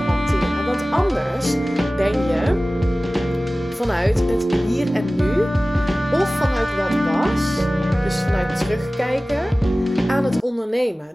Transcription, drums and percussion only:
0.09 kick, ride
0.29 kick, snare, ride
0.41 snare, hi-hat pedal, ride
0.74 ride
0.98 kick, ride
1.10 ride
1.45 snare, ride
1.67 ride
1.76 snare, hi-hat pedal, ride
2.14 ride
2.35 snare
2.46 kick, ride
2.82 kick, ride
3.03 snare, ride
3.14 snare, hi-hat pedal, ride
3.47 ride
3.72 ride
3.83 ride
4.06 kick
4.16 kick, snare, ride
4.40 ride
4.50 snare, hi-hat pedal, ride
4.87 ride
5.08 ride
5.19 kick, ride
5.55 kick, ride
5.75 kick, snare, ride
5.87 snare, hi-hat pedal, ride
6.20 ride
6.44 kick, ride
6.56 ride
6.91 snare, ride
7.14 ride
7.23 snare, hi-hat pedal, ride
7.60 ride
7.82 snare
7.92 kick, ride
8.28 kick, ride
8.49 snare, ride
8.60 snare, hi-hat pedal, ride
8.93 ride
9.18 ride
9.29 ride
9.52 kick
9.62 kick, snare, ride
9.86 ride
9.96 snare, hi-hat pedal, ride
10.33 ride

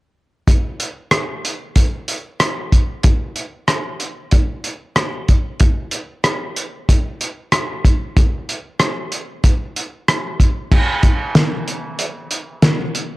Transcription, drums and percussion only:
0.48 kick, closed hi-hat
0.80 closed hi-hat
1.11 cross-stick, closed hi-hat
1.45 closed hi-hat
1.76 kick, closed hi-hat
2.08 closed hi-hat
2.40 cross-stick, closed hi-hat
2.72 kick, closed hi-hat
3.03 kick, closed hi-hat
3.36 closed hi-hat
3.68 cross-stick, closed hi-hat
4.00 closed hi-hat
4.31 kick, closed hi-hat
4.64 closed hi-hat
4.96 cross-stick, closed hi-hat
5.28 kick, closed hi-hat
5.60 kick, closed hi-hat
5.91 closed hi-hat
6.24 cross-stick, closed hi-hat
6.56 closed hi-hat
6.89 kick, closed hi-hat
7.21 closed hi-hat
7.52 cross-stick, closed hi-hat
7.85 kick, closed hi-hat
8.17 kick, closed hi-hat
8.49 closed hi-hat
8.80 cross-stick, closed hi-hat
9.12 closed hi-hat
9.44 kick, closed hi-hat
9.76 closed hi-hat
10.08 cross-stick, closed hi-hat
10.40 kick, closed hi-hat
10.72 kick, crash
11.03 kick, closed hi-hat
11.35 snare, closed hi-hat
11.68 closed hi-hat
11.99 closed hi-hat
12.31 closed hi-hat
12.62 snare, closed hi-hat
12.95 closed hi-hat

